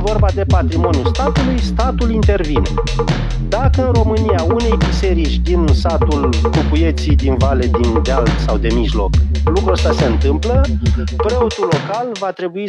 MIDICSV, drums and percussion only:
0, 0, Header, 1, 2, 480
1, 0, Start_track
1, 0, Tempo, 431655
1, 559, Time_signature, 4, 2, 24, 8
1, 13732, End_track
2, 0, Start_track
2, 0, Title_t, "Drums"
2, 80, Note_on_c, 9, 42, 84
2, 191, Note_off_c, 9, 42, 0
2, 211, Note_on_c, 9, 36, 110
2, 319, Note_on_c, 9, 42, 53
2, 322, Note_off_c, 9, 36, 0
2, 430, Note_off_c, 9, 42, 0
2, 559, Note_on_c, 9, 36, 127
2, 559, Note_on_c, 9, 42, 78
2, 670, Note_off_c, 9, 36, 0
2, 670, Note_off_c, 9, 42, 0
2, 800, Note_on_c, 9, 42, 55
2, 911, Note_off_c, 9, 42, 0
2, 932, Note_on_c, 9, 77, 80
2, 1040, Note_on_c, 9, 42, 84
2, 1043, Note_off_c, 9, 77, 0
2, 1152, Note_off_c, 9, 42, 0
2, 1173, Note_on_c, 9, 77, 74
2, 1279, Note_on_c, 9, 46, 84
2, 1284, Note_off_c, 9, 77, 0
2, 1390, Note_off_c, 9, 46, 0
2, 1411, Note_on_c, 9, 77, 76
2, 1519, Note_on_c, 9, 38, 117
2, 1519, Note_on_c, 9, 39, 94
2, 1519, Note_on_c, 9, 42, 76
2, 1522, Note_off_c, 9, 77, 0
2, 1630, Note_off_c, 9, 38, 0
2, 1630, Note_off_c, 9, 39, 0
2, 1630, Note_off_c, 9, 42, 0
2, 1759, Note_on_c, 9, 42, 52
2, 1870, Note_off_c, 9, 42, 0
2, 1998, Note_on_c, 9, 42, 80
2, 2109, Note_off_c, 9, 42, 0
2, 2238, Note_on_c, 9, 42, 55
2, 2349, Note_off_c, 9, 42, 0
2, 2477, Note_on_c, 9, 42, 77
2, 2479, Note_on_c, 9, 36, 126
2, 2589, Note_off_c, 9, 42, 0
2, 2590, Note_off_c, 9, 36, 0
2, 2717, Note_on_c, 9, 42, 53
2, 2828, Note_off_c, 9, 42, 0
2, 2848, Note_on_c, 9, 77, 82
2, 2850, Note_on_c, 9, 36, 67
2, 2955, Note_on_c, 9, 42, 81
2, 2959, Note_off_c, 9, 77, 0
2, 2961, Note_off_c, 9, 36, 0
2, 3066, Note_off_c, 9, 42, 0
2, 3087, Note_on_c, 9, 77, 75
2, 3193, Note_on_c, 9, 46, 87
2, 3198, Note_off_c, 9, 77, 0
2, 3305, Note_off_c, 9, 46, 0
2, 3326, Note_on_c, 9, 77, 77
2, 3435, Note_on_c, 9, 38, 125
2, 3435, Note_on_c, 9, 39, 91
2, 3435, Note_on_c, 9, 42, 75
2, 3437, Note_off_c, 9, 77, 0
2, 3546, Note_off_c, 9, 38, 0
2, 3546, Note_off_c, 9, 39, 0
2, 3546, Note_off_c, 9, 42, 0
2, 3675, Note_on_c, 9, 42, 49
2, 3787, Note_off_c, 9, 42, 0
2, 3915, Note_on_c, 9, 42, 78
2, 4026, Note_off_c, 9, 42, 0
2, 4051, Note_on_c, 9, 36, 114
2, 4156, Note_on_c, 9, 42, 51
2, 4162, Note_off_c, 9, 36, 0
2, 4267, Note_off_c, 9, 42, 0
2, 4396, Note_on_c, 9, 42, 76
2, 4398, Note_on_c, 9, 36, 122
2, 4508, Note_off_c, 9, 42, 0
2, 4509, Note_off_c, 9, 36, 0
2, 4635, Note_on_c, 9, 42, 53
2, 4747, Note_off_c, 9, 42, 0
2, 4769, Note_on_c, 9, 77, 82
2, 4877, Note_on_c, 9, 42, 80
2, 4880, Note_off_c, 9, 77, 0
2, 4988, Note_off_c, 9, 42, 0
2, 5008, Note_on_c, 9, 77, 82
2, 5115, Note_on_c, 9, 46, 87
2, 5119, Note_off_c, 9, 77, 0
2, 5226, Note_off_c, 9, 46, 0
2, 5247, Note_on_c, 9, 77, 84
2, 5355, Note_on_c, 9, 38, 127
2, 5355, Note_on_c, 9, 39, 87
2, 5355, Note_on_c, 9, 42, 77
2, 5358, Note_off_c, 9, 77, 0
2, 5466, Note_off_c, 9, 38, 0
2, 5466, Note_off_c, 9, 39, 0
2, 5466, Note_off_c, 9, 42, 0
2, 5593, Note_on_c, 9, 42, 49
2, 5704, Note_off_c, 9, 42, 0
2, 5834, Note_on_c, 9, 42, 77
2, 5946, Note_off_c, 9, 42, 0
2, 6075, Note_on_c, 9, 42, 49
2, 6186, Note_off_c, 9, 42, 0
2, 6318, Note_on_c, 9, 42, 79
2, 6319, Note_on_c, 9, 36, 124
2, 6429, Note_off_c, 9, 42, 0
2, 6430, Note_off_c, 9, 36, 0
2, 6558, Note_on_c, 9, 42, 52
2, 6669, Note_off_c, 9, 42, 0
2, 6688, Note_on_c, 9, 77, 86
2, 6691, Note_on_c, 9, 36, 67
2, 6799, Note_off_c, 9, 77, 0
2, 6799, Note_on_c, 9, 42, 77
2, 6802, Note_off_c, 9, 36, 0
2, 6910, Note_off_c, 9, 42, 0
2, 6932, Note_on_c, 9, 77, 83
2, 7038, Note_on_c, 9, 46, 94
2, 7043, Note_off_c, 9, 77, 0
2, 7149, Note_off_c, 9, 46, 0
2, 7170, Note_on_c, 9, 77, 88
2, 7277, Note_on_c, 9, 38, 118
2, 7277, Note_on_c, 9, 39, 84
2, 7277, Note_on_c, 9, 42, 74
2, 7281, Note_off_c, 9, 77, 0
2, 7389, Note_off_c, 9, 38, 0
2, 7389, Note_off_c, 9, 39, 0
2, 7389, Note_off_c, 9, 42, 0
2, 7517, Note_on_c, 9, 42, 50
2, 7628, Note_off_c, 9, 42, 0
2, 7757, Note_on_c, 9, 42, 76
2, 7868, Note_off_c, 9, 42, 0
2, 7892, Note_on_c, 9, 36, 107
2, 7996, Note_on_c, 9, 42, 48
2, 8003, Note_off_c, 9, 36, 0
2, 8108, Note_off_c, 9, 42, 0
2, 8236, Note_on_c, 9, 42, 81
2, 8240, Note_on_c, 9, 36, 110
2, 8347, Note_off_c, 9, 42, 0
2, 8351, Note_off_c, 9, 36, 0
2, 8478, Note_on_c, 9, 42, 55
2, 8589, Note_off_c, 9, 42, 0
2, 8610, Note_on_c, 9, 77, 86
2, 8717, Note_on_c, 9, 42, 80
2, 8721, Note_off_c, 9, 77, 0
2, 8829, Note_off_c, 9, 42, 0
2, 8850, Note_on_c, 9, 77, 85
2, 8957, Note_on_c, 9, 46, 96
2, 8961, Note_off_c, 9, 77, 0
2, 9068, Note_off_c, 9, 46, 0
2, 9089, Note_on_c, 9, 77, 83
2, 9197, Note_on_c, 9, 38, 115
2, 9197, Note_on_c, 9, 39, 81
2, 9197, Note_on_c, 9, 42, 77
2, 9200, Note_off_c, 9, 77, 0
2, 9309, Note_off_c, 9, 38, 0
2, 9309, Note_off_c, 9, 39, 0
2, 9309, Note_off_c, 9, 42, 0
2, 9439, Note_on_c, 9, 42, 51
2, 9550, Note_off_c, 9, 42, 0
2, 9679, Note_on_c, 9, 42, 78
2, 9790, Note_off_c, 9, 42, 0
2, 9919, Note_on_c, 9, 42, 51
2, 10030, Note_off_c, 9, 42, 0
2, 10159, Note_on_c, 9, 36, 113
2, 10159, Note_on_c, 9, 42, 82
2, 10270, Note_off_c, 9, 42, 0
2, 10271, Note_off_c, 9, 36, 0
2, 10398, Note_on_c, 9, 42, 56
2, 10510, Note_off_c, 9, 42, 0
2, 10530, Note_on_c, 9, 77, 86
2, 10531, Note_on_c, 9, 36, 61
2, 10638, Note_on_c, 9, 42, 81
2, 10641, Note_off_c, 9, 77, 0
2, 10642, Note_off_c, 9, 36, 0
2, 10749, Note_off_c, 9, 42, 0
2, 10769, Note_on_c, 9, 77, 86
2, 10878, Note_on_c, 9, 46, 103
2, 10880, Note_off_c, 9, 77, 0
2, 10989, Note_off_c, 9, 46, 0
2, 11010, Note_on_c, 9, 77, 81
2, 11117, Note_on_c, 9, 38, 109
2, 11117, Note_on_c, 9, 39, 84
2, 11117, Note_on_c, 9, 42, 82
2, 11122, Note_off_c, 9, 77, 0
2, 11228, Note_off_c, 9, 38, 0
2, 11228, Note_off_c, 9, 39, 0
2, 11228, Note_off_c, 9, 42, 0
2, 11359, Note_on_c, 9, 42, 53
2, 11470, Note_off_c, 9, 42, 0
2, 11598, Note_on_c, 9, 42, 82
2, 11710, Note_off_c, 9, 42, 0
2, 11731, Note_on_c, 9, 36, 99
2, 11838, Note_on_c, 9, 42, 56
2, 11842, Note_off_c, 9, 36, 0
2, 11949, Note_off_c, 9, 42, 0
2, 12077, Note_on_c, 9, 42, 86
2, 12079, Note_on_c, 9, 36, 117
2, 12188, Note_off_c, 9, 42, 0
2, 12190, Note_off_c, 9, 36, 0
2, 12316, Note_on_c, 9, 42, 54
2, 12427, Note_off_c, 9, 42, 0
2, 12450, Note_on_c, 9, 77, 80
2, 12558, Note_on_c, 9, 42, 88
2, 12561, Note_off_c, 9, 77, 0
2, 12669, Note_off_c, 9, 42, 0
2, 12688, Note_on_c, 9, 77, 75
2, 12796, Note_on_c, 9, 46, 97
2, 12799, Note_off_c, 9, 77, 0
2, 12907, Note_off_c, 9, 46, 0
2, 12930, Note_on_c, 9, 77, 80
2, 13037, Note_on_c, 9, 38, 116
2, 13037, Note_on_c, 9, 39, 86
2, 13037, Note_on_c, 9, 42, 82
2, 13041, Note_off_c, 9, 77, 0
2, 13148, Note_off_c, 9, 38, 0
2, 13148, Note_off_c, 9, 39, 0
2, 13148, Note_off_c, 9, 42, 0
2, 13277, Note_on_c, 9, 42, 54
2, 13388, Note_off_c, 9, 42, 0
2, 13518, Note_on_c, 9, 42, 80
2, 13629, Note_off_c, 9, 42, 0
2, 13732, End_track
0, 0, End_of_file